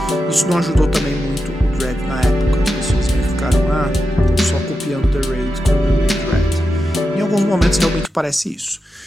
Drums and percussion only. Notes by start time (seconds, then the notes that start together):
0.09 closed hi-hat
0.52 closed hi-hat
0.75 kick
0.94 snare, closed hi-hat
1.37 closed hi-hat
1.60 kick
1.80 closed hi-hat
2.23 kick, closed hi-hat
2.47 kick
2.66 snare, closed hi-hat
2.90 kick
3.09 kick, closed hi-hat
3.52 kick, closed hi-hat
3.95 closed hi-hat
4.18 kick
4.38 snare, closed hi-hat
4.80 closed hi-hat
5.03 kick
5.23 closed hi-hat
5.66 kick, closed hi-hat
5.90 kick
6.09 snare, closed hi-hat
6.32 kick
6.52 closed hi-hat
6.95 closed hi-hat
7.37 closed hi-hat
7.61 kick, snare
7.80 snare, closed hi-hat